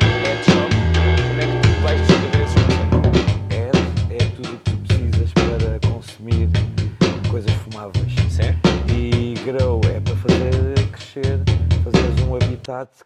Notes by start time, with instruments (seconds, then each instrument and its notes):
0.01 fingered electric bass A1, kick, ride
0.11 fingered electric bass A1
0.25 ride
0.46 fingered electric bass G1, snare, ride
0.71 fingered electric bass A2, kick, ride
0.82 fingered electric bass E2
0.94 ride
1.17 fingered electric bass B1, ride
1.41 ride
1.63 fingered electric bass E1, kick, ride
1.77 fingered electric bass E1
1.88 ride
2.09 fingered electric bass G1, snare, ride
2.33 fingered electric bass E1, kick, ride
2.45 fingered electric bass E1
2.56 kick, snare
2.69 snare
2.80 fingered electric bass E1
2.92 mid tom
3.03 fingered electric bass C#2, floor tom
3.15 snare
3.27 fingered electric bass G1, kick, closed hi-hat
3.38 fingered electric bass G1
3.51 kick, closed hi-hat
3.73 fingered electric bass E1, snare, closed hi-hat
3.85 fingered electric bass E1
3.97 kick, closed hi-hat
4.20 kick, closed hi-hat
4.44 snare, closed hi-hat
4.66 fingered electric bass G1, kick, closed hi-hat
4.90 fingered electric bass E1, kick, closed hi-hat
5.01 fingered electric bass E1
5.13 kick, closed hi-hat
5.36 fingered electric bass C#2, snare, closed hi-hat
5.48 fingered electric bass C#2
5.60 kick, closed hi-hat
5.83 kick, closed hi-hat
6.08 closed hi-hat
6.31 fingered electric bass E2, kick, closed hi-hat
6.54 fingered electric bass A1, kick, closed hi-hat
6.64 fingered electric bass A1
6.78 kick, closed hi-hat
7.00 fingered electric bass G1, snare, closed hi-hat
7.12 fingered electric bass G1
7.24 kick, closed hi-hat
7.48 kick, closed hi-hat
7.71 closed hi-hat
7.94 fingered electric bass B1, kick, closed hi-hat
8.17 fingered electric bass E1, kick, closed hi-hat
8.30 fingered electric bass E1
8.42 kick, closed hi-hat
8.64 fingered electric bass C#2, snare, closed hi-hat
8.77 fingered electric bass C#2
8.88 kick, snare, closed hi-hat
9.12 kick, closed hi-hat
9.36 snare, closed hi-hat
9.59 fingered electric bass E1, kick, closed hi-hat
9.83 fingered electric bass G1, kick, closed hi-hat
9.94 fingered electric bass G1
10.06 kick, closed hi-hat
10.28 fingered electric bass E1, snare, closed hi-hat
10.40 fingered electric bass E1
10.52 kick, closed hi-hat
10.76 kick, closed hi-hat
11.00 closed hi-hat
11.23 fingered electric bass F1, kick, closed hi-hat
11.47 fingered electric bass E1, kick, closed hi-hat
11.57 fingered electric bass E1
11.71 kick, closed hi-hat
11.93 fingered electric bass C#2, snare, closed hi-hat
12.05 fingered electric bass C#2
12.17 kick, closed hi-hat
12.41 kick, closed hi-hat